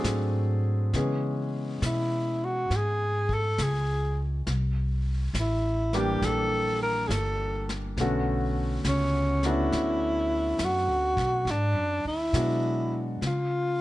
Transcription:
0.00 0.91 G#2 medium
0.00 0.96 F#3 medium
0.00 0.96 A3 medium
0.00 0.95 C4 medium
0.00 0.96 D4 medium
0.00 0.95 G#4 medium
0.00 0.96 A4 medium
0.04 snare soft
0.04 hi-hat pedal soft
0.93 1.80 C#3 medium
0.93 2.30 E3 soft
0.93 2.30 G#3 soft
0.93 2.30 B3 soft
0.93 2.30 C#4 soft
0.93 2.31 G#4 medium
0.93 brush sweep soft
0.93 snare soft
1.82 2.68 B2 medium
1.82 2.46 E4 medium
1.82 snare soft
1.82 hi-hat pedal medium
2.45 2.78 F#4 medium
2.70 3.56 G#2 medium
2.70 brush sweep soft
2.70 snare soft
2.76 3.35 G#4 medium
3.29 kick soft
3.34 3.65 A4 medium
3.58 4.44 C#2 medium
3.58 snare medium
3.58 hi-hat pedal soft
3.63 4.20 G#4 medium
4.47 5.32 C2 medium
4.47 brush sweep soft
4.47 snare soft
5.34 6.19 A1 medium
5.34 snare soft
5.34 hi-hat pedal soft
5.40 5.99 E4 medium
5.93 7.05 E3 medium
5.93 7.05 G3 medium
5.93 7.05 A#3 medium
5.93 7.05 D4 medium
5.93 7.05 G4 medium
5.93 snare soft
5.97 6.27 G4 medium
6.21 7.07 A#1 medium
6.21 6.82 A4 loud
6.21 brush sweep soft
6.21 snare soft
6.82 7.09 A#4 medium
7.08 7.95 G1 medium
7.08 7.13 G#4 medium
7.08 snare soft
7.08 hi-hat pedal medium
7.12 7.70 A4 medium
7.69 snare soft
7.97 8.82 B1 medium
7.97 8.51 D3 medium
7.97 8.51 A3 medium
7.97 8.51 B3 medium
7.97 brush sweep soft
7.97 snare soft
8.01 8.52 C#4 medium
8.01 8.52 F#4 medium
8.84 9.69 C#2 medium
8.84 snare soft
8.84 hi-hat pedal soft
8.88 9.48 C#4 medium
9.43 10.54 A3 medium
9.43 10.54 B3 medium
9.43 10.55 C#4 medium
9.43 10.54 D4 medium
9.43 10.66 E4 loud
9.43 10.54 F#4 medium
9.43 snare soft
9.72 10.56 D2 medium
9.72 brush sweep soft
9.72 snare soft
10.58 10.87 F#2 medium
10.58 snare medium
10.58 hi-hat pedal soft
10.65 11.52 F#4 medium
10.87 11.15 D2 soft
11.16 11.44 B1 medium
11.16 kick soft
11.16 snare soft
11.45 11.74 G#2 medium
11.45 brush sweep soft
11.45 snare soft
11.51 12.07 D4 medium
11.74 12.04 F#2 medium
12.04 12.32 D2 medium
12.04 13.02 E4 medium
12.33 13.19 B2 medium
12.33 12.87 F#3 soft
12.33 12.87 G#3 soft
12.33 12.87 B3 soft
12.33 12.88 D4 soft
12.33 12.88 F#4 medium
12.33 snare soft
12.33 hi-hat pedal medium
13.21 13.81 C#3 medium
13.21 brush sweep soft
13.21 snare soft
13.26 13.81 F4 medium

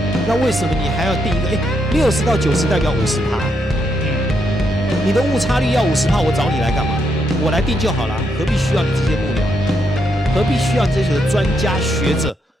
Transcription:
0.00 0.69 G1 medium
0.00 0.72 G2 loud
0.00 0.42 D#5 loud
0.13 snare loud
0.13 crash medium
0.43 1.31 F5 medium
0.43 crash medium
0.60 snare soft
0.72 1.88 C1 loud
0.72 1.91 C2 loud
0.72 kick loud
0.72 crash medium
1.02 crash medium
1.32 1.63 D#5 loud
1.32 kick loud
1.32 crash medium
1.62 2.20 C5 medium
1.62 crash medium
1.91 2.77 D1 medium
1.91 2.80 D2 loud
1.91 kick medium
1.91 crash medium
2.21 3.06 A#4 loud
2.21 crash medium
2.52 snare loud
2.52 crash medium
2.80 3.09 C1 loud
2.80 3.10 C2 loud
2.80 kick medium
2.80 crash medium
2.99 snare soft
3.06 3.39 G#4 loud
3.11 3.39 C1 medium
3.11 3.35 C2 medium
3.11 crash medium
3.40 3.68 C1 medium
3.40 3.65 C2 medium
3.40 4.32 C5 medium
3.40 crash medium
3.71 4.26 C1 medium
3.71 4.29 C2 loud
3.71 kick loud
3.71 crash medium
4.01 crash medium
4.30 4.58 G#1 medium
4.30 4.59 G#2 loud
4.30 4.88 D#5 loud
4.30 kick loud
4.30 crash medium
4.59 5.45 G1 medium
4.59 5.48 G2 loud
4.59 kick loud
4.59 crash medium
4.89 6.10 D#5 loud
4.89 snare loud
4.89 crash medium
5.19 crash medium
5.37 snare soft
5.49 6.65 C1 loud
5.49 6.69 C2 loud
5.49 kick loud
5.49 crash medium
5.80 crash medium
6.09 6.40 F5 loud
6.09 kick loud
6.09 crash medium
6.39 6.96 G5 loud
6.39 crash medium
6.69 7.54 D1 medium
6.69 7.57 D2 loud
6.69 kick loud
6.69 crash medium
6.99 crash medium
7.28 snare loud
7.28 crash medium
7.58 7.86 C1 medium
7.58 7.87 C2 loud
7.58 kick medium
7.58 crash medium
7.88 8.16 C1 medium
7.88 8.12 C2 medium
7.88 crash medium
8.18 8.45 C1 medium
8.18 8.42 C2 medium
8.18 crash medium
8.47 9.03 C1 medium
8.47 9.06 C2 loud
8.47 8.77 C5 loud
8.47 kick loud
8.47 crash medium
8.77 9.08 A#4 medium
8.77 crash medium
9.07 9.34 G#1 medium
9.07 9.36 G#2 loud
9.07 9.38 C5 medium
9.07 kick medium
9.07 crash medium
9.36 10.22 G1 medium
9.36 10.25 G2 loud
9.36 9.93 D#5 loud
9.36 kick loud
9.36 crash medium
9.67 snare loud
9.67 crash medium
9.96 10.87 F5 loud
9.96 crash medium
10.26 11.41 C1 loud
10.26 11.44 C2 loud
10.26 kick loud
10.26 crash medium
10.55 crash medium
10.85 11.17 D#5 loud
10.85 kick loud
10.85 crash medium
11.15 11.74 C5 loud
11.15 crash medium
11.45 12.29 D1 medium
11.45 12.29 D2 loud
11.45 kick medium
11.45 crash medium
11.75 12.29 A#4 medium
11.75 crash medium
12.04 snare loud
12.04 crash medium

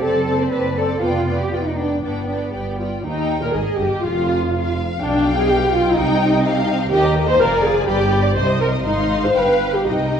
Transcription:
0.03 0.46 F#1 medium
0.03 0.27 C4 medium
0.03 0.39 A4 medium
0.03 0.28 D5 medium
0.03 0.25 A5 medium
0.26 0.51 C4 medium
0.26 0.52 D5 medium
0.26 0.49 A5 soft
0.39 0.52 C5 medium
0.50 0.95 F#1 medium
0.50 0.75 C4 soft
0.50 0.76 B4 medium
0.50 0.76 D5 soft
0.50 0.75 A5 soft
0.76 1.01 C4 soft
0.76 1.01 A4 medium
0.76 1.01 D5 soft
0.76 1.01 A5 soft
1.01 1.46 F1 medium
1.01 1.24 B3 medium
1.01 1.39 F4 medium
1.01 1.27 D5 soft
1.01 1.25 G5 medium
1.26 1.50 B3 soft
1.26 1.52 D5 soft
1.26 1.52 G5 soft
1.39 1.52 G4 medium
1.51 1.97 F1 medium
1.51 1.76 B3 soft
1.51 1.65 F4 medium
1.51 1.78 D5 soft
1.51 1.76 G5 soft
1.65 1.78 D#4 medium
1.77 2.02 B3 soft
1.77 2.03 D4 medium
1.77 2.02 D5 soft
1.77 2.02 G5 soft
2.02 2.48 G1 soft
2.02 2.78 B3 medium
2.02 2.27 D4 soft
2.02 2.28 D5 soft
2.02 2.27 G5 soft
2.28 2.53 D4 soft
2.28 2.53 D5 soft
2.28 2.51 G5 soft
2.52 2.99 G1 soft
2.52 2.78 G4 soft
2.52 2.79 D5 soft
2.52 2.78 G5 soft
2.79 3.05 F4 soft
2.79 3.05 D5 soft
2.79 3.04 G5 soft
3.05 3.40 D#2 medium
3.05 3.40 D#4 medium
3.05 3.51 G5 medium
3.42 3.54 A#2 medium
3.42 3.55 A#4 medium
3.53 3.63 G#1 medium
3.53 3.63 G#2 soft
3.53 3.79 G#4 medium
3.53 3.80 G#4 medium
3.53 4.04 D#5 medium
3.78 3.87 G1 medium
3.78 3.86 G2 medium
3.78 4.03 G4 medium
3.78 4.04 G4 medium
4.02 4.75 F1 medium
4.02 4.76 F2 medium
4.02 4.77 F4 medium
4.02 4.99 F5 medium
5.00 5.92 B1 medium
5.00 5.92 B2 medium
5.00 5.34 D4 medium
5.00 5.93 F5 medium
5.00 5.96 G5 medium
5.00 6.88 G5 medium
5.36 5.48 G#4 medium
5.48 5.72 G4 medium
5.72 5.96 F4 medium
5.95 6.92 C2 medium
5.95 6.92 C3 medium
5.95 6.67 D#4 medium
5.95 6.87 D#5 medium
5.95 6.43 G5 medium
6.46 6.92 F5 medium
6.92 7.37 D#2 medium
6.92 7.25 G4 loud
6.92 7.03 A#4 medium
6.92 7.40 D#5 medium
6.92 7.03 G5 medium
7.04 7.16 D#5 medium
7.04 7.16 A#5 medium
7.16 7.28 A#4 medium
7.16 7.28 G5 medium
7.28 7.40 C5 medium
7.28 7.40 D#5 medium
7.28 7.40 A#5 medium
7.40 7.88 F1 medium
7.40 7.88 F2 medium
7.40 7.64 A#4 medium
7.40 7.87 D5 medium
7.40 7.52 F5 medium
7.52 7.64 D5 medium
7.52 7.64 G#5 medium
7.64 7.88 G#4 medium
7.64 7.77 F5 medium
7.76 7.88 D5 medium
7.76 7.88 G#5 medium
7.87 8.35 G1 medium
7.87 8.35 G2 medium
7.87 8.23 G4 loud
7.87 7.99 B4 medium
7.87 8.36 D5 medium
7.87 7.99 B5 medium
7.98 8.11 D5 medium
7.98 8.11 D6 medium
8.12 8.24 B4 medium
8.12 8.24 B5 medium
8.23 8.36 D5 medium
8.23 8.36 D6 medium
8.36 8.85 C2 medium
8.36 8.85 C3 medium
8.36 8.47 C5 medium
8.36 8.61 C5 medium
8.36 8.85 D#5 medium
8.36 8.47 C6 soft
8.47 8.60 D#5 medium
8.47 8.60 D#6 medium
8.60 8.69 A#4 medium
8.60 8.72 C5 medium
8.60 8.73 C6 medium
8.72 8.83 D#5 soft
8.72 8.85 D#6 soft
8.84 9.33 G#1 medium
8.84 9.33 G#2 medium
8.84 9.23 D#4 medium
8.84 9.32 D#5 medium
8.84 9.88 F5 medium
8.84 9.32 C6 medium
9.24 9.36 C5 medium
9.35 9.87 G1 medium
9.35 9.87 G2 medium
9.35 9.75 B4 medium
9.35 9.87 F5 medium
9.35 9.86 G5 medium
9.75 9.88 G4 medium
9.87 10.20 C2 medium
9.87 10.20 C3 medium
9.87 10.20 D#4 medium
9.87 10.20 D#5 medium
9.87 10.20 G5 medium

